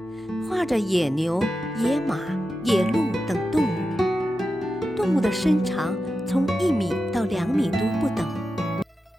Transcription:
nylon-string guitar
Already playing: A2 A3 E4 A4 C#5
0.29 A3
0.50 E4
0.73 A4
0.95 A3
1.21 E4
1.41 D3 B4
1.63 D4
1.84 E4 A4
2.07 D4
2.27 F#3
2.50 D4
2.69 A2 C#5
2.93 C#4 A4
3.14 D4 B4
3.34 C#4 G4
3.57 E3 A4
3.77 G3
3.99 B2 F#4
4.20 D4
4.39 E4 G4
4.61 D4
4.82 B3 A4
5.03 F#3 C#5
5.24 G3 B4
5.42 F#3
5.64 B3
5.84 D4
6.07 B3
6.28 F#3
6.48 G2 C#5
6.69 E4
6.90 F#4 B4
7.14 E4
7.33 E3
7.54 G3
7.73 A2 E5
7.94 C#4
8.17 D4 D5
8.35 C#4
8.58 E3 C#5
8.78 G3

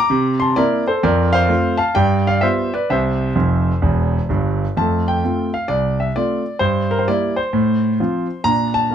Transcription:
grand piano
Already playing: A#5 D6
0.10 C3
0.40 A5 C6
0.56 A#3 C4 E4 A#4 D5
0.87 A4 C5
1.03 F2 A#4 D5
1.33 C5 F5
1.48 A3 C4 F4
1.77 F5 A5
1.95 G2 D5 G5
2.27 D5 F5
2.41 G3 B3 F4 C5 E5
2.74 B4 D5
2.90 C2 C3 C5 E5
3.35 F1 F2
3.82 E1 E2
4.29 G1 G2
4.77 F2 A3 A5
5.08 G5
5.24 A3 C4 F4
5.54 F5
5.68 C2 D5
6.00 E5
6.16 A3 C4 F4 D5
6.59 G2 C5
6.91 A#4
6.99 C5
7.08 G3 A#3 E4 D5
7.36 C5
7.53 A2
8.00 F3 C4 F4
8.44 A#2 D4 A#5
8.74 A5
8.91 A#3

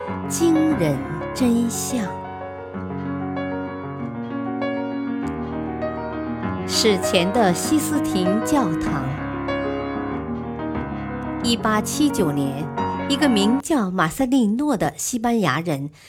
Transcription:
grand piano
Already playing: F2 F3 G#4 B4 C#5 G#5 B5
0.08 F#2
0.24 C#3
0.40 F#4
0.55 C#5
0.71 C#2
0.88 G#2
1.05 F4
1.21 C#5
1.38 F#2
1.55 C#3
1.73 F#4
1.90 C#5
2.06 A#5
2.24 F#5
2.41 C#5
2.58 A#4
2.74 F#2
2.90 C#3
3.05 C#4
3.20 F#4
3.36 C#5
3.51 A#4
3.67 C#4
3.83 C#3
3.99 A#2
4.15 A#3
4.30 C#4
4.46 F#4
4.62 C#5
4.77 A#4
4.92 C#4
5.07 A#3
5.23 D#2
5.37 A#2
5.52 D#4
5.67 F#4
5.82 D#5
5.97 A#4
6.13 D#4
6.27 A#2
6.43 F#2
6.58 F#3
6.73 D#4
6.88 F#4
7.03 D#5
7.19 A#4
7.34 D#4
7.48 F#3
7.65 G#2
7.80 D#3
7.95 D#4
8.11 F#4
8.26 D#5
8.42 B4
8.57 D#4
8.71 D#3
8.86 C#2
9.02 G#2
9.17 C#4
9.33 F4
9.48 C#5
9.64 G#4
9.79 C#4
9.95 G#2
10.11 D#2
10.27 A#2
10.43 A#3
10.59 D#4
10.75 C#2
10.91 G#2
11.08 B3
11.25 D#4
11.42 F#2
11.59 C#3
11.76 A#3
11.93 C#4
12.10 A#4
12.27 F#4
12.44 A#3
12.62 C#3
12.77 F#1 F#2 A#5
12.94 C#4
12.99 C#5
13.21 F#5
13.26 C#4
13.42 A#4

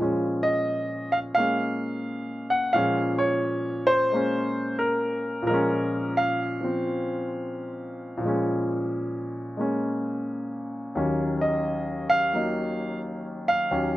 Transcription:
grand piano
Already playing: A#2
0.00 F3 G#3 C#4
0.43 D#5
1.12 F5
1.35 G#3 A#3 F5
1.39 C#4
2.50 F#5
2.73 A#2 F3 G#3 C#4 F5
3.18 C#5
3.87 C5
4.12 G#3 A#3 C#4
4.79 A#4
5.42 A#2
5.46 F3 G#3 A#4
5.54 C#4
6.17 F5
6.61 F3 C4
8.17 A#2 F3
8.25 G#3 C#4
9.57 G#3 A#3 C#4
10.95 D#2 D#3 F#3 C#4
11.41 D#5
12.10 F5
12.34 F#3 A#3 D#4
13.48 F5
13.71 D#2 D#3 F#3 C#4

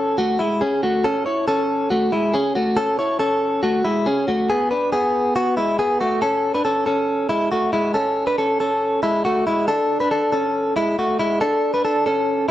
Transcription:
clean electric guitar
Already playing: C#4 A4
0.18 A3 F#4
0.39 G#3 E4
0.61 C#4 G#4
0.83 A3 F#4
1.04 C#4 A4
1.26 E4 C#5
1.48 C#4 A4
1.90 A3 F#4
2.12 G#3 E4
2.34 C#4 G#4
2.55 A3 F#4
2.77 C#4 A4
2.99 E4 C#5
3.19 C#4 A4
3.63 A3 F#4
3.85 G#3 E4
4.06 C#4 G#4
4.28 A3 F#4
4.50 B3 G#4
4.71 D4 B4
4.92 B3 G#4
5.36 B3 F#4
5.57 G#3 E4
5.79 B3 G#4
6.01 A3 F#4
6.22 C#4 A4
6.54 D4 B4
6.65 C#4 A4
6.86 C#4 A4
7.29 G#3 E4
7.52 A3 F#4
7.73 G#3 E4
7.94 C#4 A4
8.27 D4 B4
8.38 C#4 A4
8.60 C#4 A4
9.03 G#3 E4
9.25 A3 F#4
9.47 G#3 E4
9.68 D4 A4
10.00 D4 B4
10.11 D4 A4
10.32 C#4 A4
10.76 G#3 E4
10.99 A3 F#4
11.19 G#3 E4
11.41 D4 A4
11.74 D4 B4
11.85 D4 A4
12.06 C#4 A4

